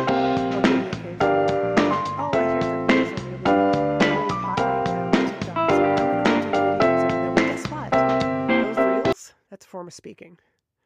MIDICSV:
0, 0, Header, 1, 7, 480
1, 0, Start_track
1, 0, Tempo, 560224
1, 75, Time_signature, 4, 2, 24, 8
1, 7818, End_track
2, 0, Start_track
2, 0, Title_t, "Upright piano"
2, 0, Program_c, 0, 0
2, 63, Note_on_c, 0, 77, 87
2, 64, Note_on_c, 0, 60, 77
2, 66, Note_on_c, 0, 70, 70
2, 67, Note_on_c, 0, 67, 70
2, 69, Note_on_c, 0, 48, 61
2, 668, Note_off_c, 0, 77, 0
2, 669, Note_off_c, 0, 60, 0
2, 670, Note_off_c, 0, 70, 0
2, 671, Note_off_c, 0, 67, 0
2, 758, Note_off_c, 0, 48, 0
2, 1030, Note_on_c, 0, 43, 72
2, 1032, Note_on_c, 0, 77, 95
2, 1033, Note_on_c, 0, 67, 84
2, 1035, Note_on_c, 0, 70, 76
2, 1037, Note_on_c, 0, 62, 88
2, 1514, Note_on_c, 0, 86, 59
2, 1610, Note_off_c, 0, 67, 0
2, 1610, Note_off_c, 0, 77, 0
2, 1611, Note_off_c, 0, 70, 0
2, 1612, Note_off_c, 0, 62, 0
2, 1629, Note_off_c, 0, 86, 0
2, 1634, Note_on_c, 0, 84, 67
2, 1719, Note_off_c, 0, 43, 0
2, 1863, Note_off_c, 0, 84, 0
2, 1877, Note_on_c, 0, 82, 60
2, 1995, Note_on_c, 0, 69, 71
2, 1995, Note_on_c, 0, 76, 93
2, 1996, Note_on_c, 0, 60, 82
2, 1997, Note_on_c, 0, 65, 70
2, 2105, Note_off_c, 0, 82, 0
2, 2595, Note_off_c, 0, 60, 0
2, 2595, Note_off_c, 0, 69, 0
2, 2595, Note_off_c, 0, 76, 0
2, 2596, Note_off_c, 0, 65, 0
2, 2959, Note_on_c, 0, 77, 101
2, 2960, Note_on_c, 0, 71, 80
2, 2962, Note_on_c, 0, 62, 86
2, 2962, Note_on_c, 0, 67, 81
2, 2963, Note_on_c, 0, 43, 70
2, 3534, Note_off_c, 0, 71, 0
2, 3534, Note_off_c, 0, 77, 0
2, 3535, Note_off_c, 0, 67, 0
2, 3536, Note_off_c, 0, 62, 0
2, 3562, Note_on_c, 0, 83, 66
2, 3646, Note_off_c, 0, 43, 0
2, 3673, Note_off_c, 0, 83, 0
2, 3692, Note_on_c, 0, 86, 56
2, 3798, Note_off_c, 0, 86, 0
2, 3802, Note_on_c, 0, 83, 57
2, 3919, Note_on_c, 0, 60, 77
2, 3919, Note_on_c, 0, 70, 80
2, 3921, Note_on_c, 0, 77, 85
2, 3922, Note_on_c, 0, 48, 67
2, 3926, Note_on_c, 0, 67, 68
2, 4028, Note_off_c, 0, 83, 0
2, 4517, Note_off_c, 0, 60, 0
2, 4517, Note_off_c, 0, 70, 0
2, 4519, Note_off_c, 0, 77, 0
2, 4521, Note_off_c, 0, 67, 0
2, 4605, Note_off_c, 0, 48, 0
2, 4870, Note_on_c, 0, 70, 74
2, 4870, Note_on_c, 0, 77, 96
2, 4871, Note_on_c, 0, 43, 73
2, 4872, Note_on_c, 0, 62, 87
2, 4875, Note_on_c, 0, 67, 79
2, 5450, Note_off_c, 0, 70, 0
2, 5450, Note_off_c, 0, 77, 0
2, 5451, Note_off_c, 0, 62, 0
2, 5452, Note_off_c, 0, 67, 0
2, 5560, Note_off_c, 0, 43, 0
2, 5592, Note_on_c, 0, 67, 69
2, 5593, Note_on_c, 0, 70, 65
2, 5594, Note_on_c, 0, 62, 73
2, 5596, Note_on_c, 0, 77, 88
2, 5744, Note_off_c, 0, 67, 0
2, 5745, Note_off_c, 0, 70, 0
2, 5746, Note_off_c, 0, 62, 0
2, 5746, Note_off_c, 0, 77, 0
2, 5825, Note_on_c, 0, 65, 77
2, 5826, Note_on_c, 0, 76, 98
2, 5828, Note_on_c, 0, 69, 72
2, 5829, Note_on_c, 0, 60, 84
2, 6430, Note_off_c, 0, 65, 0
2, 6431, Note_off_c, 0, 76, 0
2, 6432, Note_off_c, 0, 69, 0
2, 6433, Note_off_c, 0, 60, 0
2, 6786, Note_on_c, 0, 48, 73
2, 6786, Note_on_c, 0, 60, 88
2, 6789, Note_on_c, 0, 76, 95
2, 6790, Note_on_c, 0, 70, 85
2, 6794, Note_on_c, 0, 67, 80
2, 7368, Note_off_c, 0, 60, 0
2, 7369, Note_off_c, 0, 76, 0
2, 7370, Note_off_c, 0, 70, 0
2, 7372, Note_off_c, 0, 67, 0
2, 7478, Note_off_c, 0, 48, 0
2, 7514, Note_on_c, 0, 76, 76
2, 7515, Note_on_c, 0, 67, 66
2, 7516, Note_on_c, 0, 60, 78
2, 7517, Note_on_c, 0, 70, 71
2, 7666, Note_off_c, 0, 67, 0
2, 7666, Note_off_c, 0, 76, 0
2, 7667, Note_off_c, 0, 60, 0
2, 7667, Note_off_c, 0, 70, 0
2, 7751, Note_on_c, 0, 67, 73
2, 7752, Note_on_c, 0, 64, 78
2, 7753, Note_on_c, 0, 76, 82
2, 7757, Note_on_c, 0, 60, 78
2, 7759, Note_on_c, 0, 48, 70
2, 7818, Note_off_c, 0, 48, 0
2, 7818, Note_off_c, 0, 60, 0
2, 7818, Note_off_c, 0, 64, 0
2, 7818, Note_off_c, 0, 67, 0
2, 7818, Note_off_c, 0, 76, 0
2, 7818, End_track
3, 0, Start_track
3, 0, Title_t, "Clean electric guitar"
3, 0, Program_c, 1, 27
3, 4764, Note_on_c, 1, 64, 73
3, 4875, Note_off_c, 1, 64, 0
3, 4880, Note_on_c, 1, 65, 91
3, 4992, Note_off_c, 1, 65, 0
3, 5003, Note_on_c, 1, 67, 69
3, 5686, Note_off_c, 1, 67, 0
3, 7818, End_track
4, 0, Start_track
4, 0, Title_t, "Clean electric guitar"
4, 0, Program_c, 2, 27
4, 558, Note_on_c, 2, 55, 75
4, 559, Note_on_c, 2, 60, 88
4, 563, Note_on_c, 2, 65, 89
4, 565, Note_on_c, 2, 70, 72
4, 663, Note_off_c, 2, 55, 0
4, 664, Note_off_c, 2, 60, 0
4, 666, Note_off_c, 2, 65, 0
4, 667, Note_off_c, 2, 70, 0
4, 1512, Note_on_c, 2, 62, 75
4, 1514, Note_on_c, 2, 55, 81
4, 1515, Note_on_c, 2, 65, 78
4, 1522, Note_on_c, 2, 70, 70
4, 1620, Note_off_c, 2, 62, 0
4, 1622, Note_off_c, 2, 55, 0
4, 1622, Note_off_c, 2, 65, 0
4, 1626, Note_off_c, 2, 70, 0
4, 2471, Note_on_c, 2, 60, 89
4, 2478, Note_on_c, 2, 64, 80
4, 2478, Note_on_c, 2, 69, 91
4, 2479, Note_on_c, 2, 72, 96
4, 2580, Note_off_c, 2, 60, 0
4, 2584, Note_off_c, 2, 64, 0
4, 2584, Note_off_c, 2, 69, 0
4, 2584, Note_off_c, 2, 72, 0
4, 3427, Note_on_c, 2, 55, 90
4, 3428, Note_on_c, 2, 62, 80
4, 3432, Note_on_c, 2, 65, 88
4, 3436, Note_on_c, 2, 71, 101
4, 3538, Note_off_c, 2, 55, 0
4, 3539, Note_off_c, 2, 62, 0
4, 3541, Note_off_c, 2, 65, 0
4, 3543, Note_off_c, 2, 71, 0
4, 4391, Note_on_c, 2, 55, 76
4, 4394, Note_on_c, 2, 60, 79
4, 4398, Note_on_c, 2, 65, 89
4, 4401, Note_on_c, 2, 70, 85
4, 4501, Note_off_c, 2, 55, 0
4, 4502, Note_off_c, 2, 60, 0
4, 4504, Note_off_c, 2, 65, 0
4, 4506, Note_off_c, 2, 70, 0
4, 5361, Note_on_c, 2, 58, 82
4, 5365, Note_on_c, 2, 62, 83
4, 5366, Note_on_c, 2, 70, 91
4, 5368, Note_on_c, 2, 65, 82
4, 5466, Note_off_c, 2, 58, 0
4, 5468, Note_off_c, 2, 62, 0
4, 5469, Note_off_c, 2, 65, 0
4, 5469, Note_off_c, 2, 70, 0
4, 6308, Note_on_c, 2, 60, 72
4, 6313, Note_on_c, 2, 64, 84
4, 6317, Note_on_c, 2, 69, 85
4, 6318, Note_on_c, 2, 72, 85
4, 6419, Note_off_c, 2, 60, 0
4, 6422, Note_off_c, 2, 64, 0
4, 6424, Note_off_c, 2, 69, 0
4, 6425, Note_off_c, 2, 72, 0
4, 7271, Note_on_c, 2, 58, 81
4, 7274, Note_on_c, 2, 64, 80
4, 7279, Note_on_c, 2, 67, 88
4, 7280, Note_on_c, 2, 72, 97
4, 7381, Note_off_c, 2, 58, 0
4, 7383, Note_off_c, 2, 64, 0
4, 7385, Note_off_c, 2, 67, 0
4, 7385, Note_off_c, 2, 72, 0
4, 7818, End_track
5, 0, Start_track
5, 0, Title_t, "Fingered electric bass"
5, 0, Program_c, 3, 33
5, 75, Note_on_c, 3, 36, 85
5, 268, Note_off_c, 3, 36, 0
5, 316, Note_on_c, 3, 34, 90
5, 702, Note_off_c, 3, 34, 0
5, 796, Note_on_c, 3, 33, 88
5, 989, Note_off_c, 3, 33, 0
5, 1039, Note_on_c, 3, 31, 96
5, 1328, Note_off_c, 3, 31, 0
5, 1396, Note_on_c, 3, 34, 86
5, 1492, Note_off_c, 3, 34, 0
5, 1519, Note_on_c, 3, 31, 81
5, 1711, Note_off_c, 3, 31, 0
5, 1760, Note_on_c, 3, 31, 77
5, 1952, Note_off_c, 3, 31, 0
5, 1998, Note_on_c, 3, 29, 105
5, 2191, Note_off_c, 3, 29, 0
5, 2240, Note_on_c, 3, 33, 80
5, 2625, Note_off_c, 3, 33, 0
5, 2720, Note_on_c, 3, 36, 99
5, 2912, Note_off_c, 3, 36, 0
5, 2967, Note_on_c, 3, 43, 103
5, 3156, Note_off_c, 3, 43, 0
5, 3202, Note_on_c, 3, 38, 80
5, 3586, Note_off_c, 3, 38, 0
5, 3683, Note_on_c, 3, 35, 92
5, 3874, Note_off_c, 3, 35, 0
5, 3923, Note_on_c, 3, 36, 104
5, 4114, Note_off_c, 3, 36, 0
5, 4162, Note_on_c, 3, 34, 99
5, 4353, Note_off_c, 3, 34, 0
5, 4643, Note_on_c, 3, 33, 94
5, 4834, Note_off_c, 3, 33, 0
5, 4881, Note_on_c, 3, 31, 108
5, 5169, Note_off_c, 3, 31, 0
5, 5245, Note_on_c, 3, 34, 80
5, 5338, Note_off_c, 3, 34, 0
5, 5369, Note_on_c, 3, 31, 84
5, 5557, Note_off_c, 3, 31, 0
5, 5609, Note_on_c, 3, 31, 84
5, 5798, Note_off_c, 3, 31, 0
5, 5842, Note_on_c, 3, 29, 99
5, 6033, Note_off_c, 3, 29, 0
5, 6078, Note_on_c, 3, 33, 88
5, 6464, Note_off_c, 3, 33, 0
5, 6556, Note_on_c, 3, 36, 91
5, 6750, Note_off_c, 3, 36, 0
5, 6802, Note_on_c, 3, 36, 91
5, 6993, Note_off_c, 3, 36, 0
5, 7038, Note_on_c, 3, 31, 84
5, 7231, Note_off_c, 3, 31, 0
5, 7757, Note_on_c, 3, 36, 88
5, 7818, Note_off_c, 3, 36, 0
5, 7818, End_track
6, 0, Start_track
6, 0, Title_t, "Muted fingered electric bass strokes"
6, 4521, Note_on_c, 9, 29, 49
6, 4607, Note_off_c, 9, 29, 0
6, 7818, End_track
7, 0, Start_track
7, 0, Title_t, "Drums"
7, 69, Note_on_c, 9, 49, 89
7, 75, Note_on_c, 9, 36, 95
7, 154, Note_off_c, 9, 49, 0
7, 161, Note_off_c, 9, 36, 0
7, 315, Note_on_c, 9, 36, 83
7, 321, Note_on_c, 9, 42, 70
7, 401, Note_off_c, 9, 36, 0
7, 407, Note_off_c, 9, 42, 0
7, 433, Note_on_c, 9, 38, 27
7, 519, Note_off_c, 9, 38, 0
7, 547, Note_on_c, 9, 42, 81
7, 548, Note_on_c, 9, 38, 102
7, 558, Note_on_c, 9, 26, 87
7, 633, Note_off_c, 9, 38, 0
7, 633, Note_off_c, 9, 42, 0
7, 643, Note_off_c, 9, 26, 0
7, 795, Note_on_c, 9, 36, 92
7, 795, Note_on_c, 9, 42, 72
7, 880, Note_off_c, 9, 36, 0
7, 880, Note_off_c, 9, 42, 0
7, 1039, Note_on_c, 9, 36, 87
7, 1040, Note_on_c, 9, 42, 70
7, 1124, Note_off_c, 9, 36, 0
7, 1125, Note_off_c, 9, 42, 0
7, 1267, Note_on_c, 9, 42, 68
7, 1277, Note_on_c, 9, 36, 83
7, 1352, Note_off_c, 9, 42, 0
7, 1363, Note_off_c, 9, 36, 0
7, 1515, Note_on_c, 9, 42, 80
7, 1520, Note_on_c, 9, 38, 98
7, 1522, Note_on_c, 9, 26, 83
7, 1601, Note_off_c, 9, 42, 0
7, 1606, Note_off_c, 9, 38, 0
7, 1608, Note_off_c, 9, 26, 0
7, 1642, Note_on_c, 9, 38, 35
7, 1727, Note_off_c, 9, 38, 0
7, 1760, Note_on_c, 9, 42, 71
7, 1846, Note_off_c, 9, 42, 0
7, 1999, Note_on_c, 9, 36, 104
7, 2000, Note_on_c, 9, 42, 91
7, 2085, Note_off_c, 9, 36, 0
7, 2085, Note_off_c, 9, 42, 0
7, 2240, Note_on_c, 9, 36, 81
7, 2249, Note_on_c, 9, 42, 77
7, 2325, Note_off_c, 9, 36, 0
7, 2334, Note_off_c, 9, 42, 0
7, 2477, Note_on_c, 9, 42, 84
7, 2478, Note_on_c, 9, 38, 110
7, 2481, Note_on_c, 9, 26, 89
7, 2563, Note_off_c, 9, 38, 0
7, 2563, Note_off_c, 9, 42, 0
7, 2567, Note_off_c, 9, 26, 0
7, 2719, Note_on_c, 9, 36, 86
7, 2722, Note_on_c, 9, 42, 68
7, 2805, Note_off_c, 9, 36, 0
7, 2807, Note_off_c, 9, 42, 0
7, 2963, Note_on_c, 9, 36, 79
7, 2964, Note_on_c, 9, 42, 72
7, 3048, Note_off_c, 9, 36, 0
7, 3050, Note_off_c, 9, 42, 0
7, 3197, Note_on_c, 9, 42, 74
7, 3201, Note_on_c, 9, 36, 88
7, 3283, Note_off_c, 9, 42, 0
7, 3287, Note_off_c, 9, 36, 0
7, 3429, Note_on_c, 9, 42, 80
7, 3434, Note_on_c, 9, 38, 89
7, 3448, Note_on_c, 9, 26, 85
7, 3514, Note_off_c, 9, 42, 0
7, 3519, Note_off_c, 9, 38, 0
7, 3533, Note_off_c, 9, 26, 0
7, 3678, Note_on_c, 9, 42, 78
7, 3682, Note_on_c, 9, 36, 91
7, 3764, Note_off_c, 9, 42, 0
7, 3768, Note_off_c, 9, 36, 0
7, 3917, Note_on_c, 9, 42, 102
7, 3922, Note_on_c, 9, 36, 105
7, 4003, Note_off_c, 9, 42, 0
7, 4008, Note_off_c, 9, 36, 0
7, 4162, Note_on_c, 9, 36, 86
7, 4169, Note_on_c, 9, 42, 73
7, 4248, Note_off_c, 9, 36, 0
7, 4255, Note_off_c, 9, 42, 0
7, 4398, Note_on_c, 9, 38, 101
7, 4398, Note_on_c, 9, 42, 84
7, 4404, Note_on_c, 9, 26, 85
7, 4483, Note_off_c, 9, 42, 0
7, 4484, Note_off_c, 9, 38, 0
7, 4490, Note_off_c, 9, 26, 0
7, 4640, Note_on_c, 9, 36, 89
7, 4640, Note_on_c, 9, 42, 76
7, 4726, Note_off_c, 9, 36, 0
7, 4726, Note_off_c, 9, 42, 0
7, 4877, Note_on_c, 9, 42, 76
7, 4882, Note_on_c, 9, 36, 89
7, 4963, Note_off_c, 9, 42, 0
7, 4967, Note_off_c, 9, 36, 0
7, 5115, Note_on_c, 9, 42, 73
7, 5122, Note_on_c, 9, 36, 86
7, 5201, Note_off_c, 9, 42, 0
7, 5208, Note_off_c, 9, 36, 0
7, 5355, Note_on_c, 9, 42, 81
7, 5360, Note_on_c, 9, 38, 93
7, 5362, Note_on_c, 9, 26, 78
7, 5440, Note_off_c, 9, 42, 0
7, 5445, Note_off_c, 9, 38, 0
7, 5447, Note_off_c, 9, 26, 0
7, 5607, Note_on_c, 9, 42, 74
7, 5693, Note_off_c, 9, 42, 0
7, 5841, Note_on_c, 9, 36, 112
7, 5844, Note_on_c, 9, 42, 107
7, 5927, Note_off_c, 9, 36, 0
7, 5930, Note_off_c, 9, 42, 0
7, 6079, Note_on_c, 9, 36, 95
7, 6080, Note_on_c, 9, 42, 73
7, 6165, Note_off_c, 9, 36, 0
7, 6166, Note_off_c, 9, 42, 0
7, 6314, Note_on_c, 9, 38, 108
7, 6314, Note_on_c, 9, 42, 91
7, 6324, Note_on_c, 9, 26, 96
7, 6399, Note_off_c, 9, 42, 0
7, 6400, Note_off_c, 9, 38, 0
7, 6410, Note_off_c, 9, 26, 0
7, 6555, Note_on_c, 9, 42, 81
7, 6556, Note_on_c, 9, 36, 96
7, 6640, Note_off_c, 9, 42, 0
7, 6641, Note_off_c, 9, 36, 0
7, 6796, Note_on_c, 9, 42, 74
7, 6800, Note_on_c, 9, 36, 88
7, 6882, Note_off_c, 9, 42, 0
7, 6886, Note_off_c, 9, 36, 0
7, 6923, Note_on_c, 9, 38, 36
7, 7009, Note_off_c, 9, 38, 0
7, 7028, Note_on_c, 9, 42, 83
7, 7038, Note_on_c, 9, 36, 92
7, 7113, Note_off_c, 9, 42, 0
7, 7123, Note_off_c, 9, 36, 0
7, 7755, Note_on_c, 9, 49, 104
7, 7756, Note_on_c, 9, 36, 111
7, 7818, Note_off_c, 9, 36, 0
7, 7818, Note_off_c, 9, 49, 0
7, 7818, End_track
0, 0, End_of_file